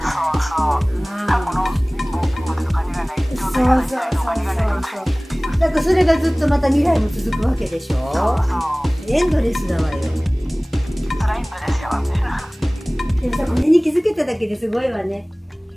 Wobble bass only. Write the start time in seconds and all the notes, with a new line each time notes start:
0.58 C#2
1.52 D#1
1.89 D#1
2.13 D#2
2.37 D#2
2.70 F1
2.94 D#1
3.31 D#1
3.55 F1
3.65 D#1
4.36 C#2
5.30 D#1
5.67 D#1
5.91 D#2
6.15 D#2
6.48 D#1
6.62 D#2
6.85 D#2
7.09 D#1
7.43 D#1
8.13 C#2
9.08 D#1
9.45 D#1
9.69 D#2
9.92 D#2
10.26 F1
10.50 D#1
10.87 D#1
11.10 F1
11.20 D#1
11.91 C#2
12.86 D#1
13.23 D#1
13.47 D#2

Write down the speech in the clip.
そうそう過去のあ貧乏貧乏とか金がないそう状態がそうないお金がなんかそれがずっとまた未来も続くわけでしょ？そうそうエンドレスだわよ。スラインドですよみたいなでもさ、これに気づけただけですごいわね。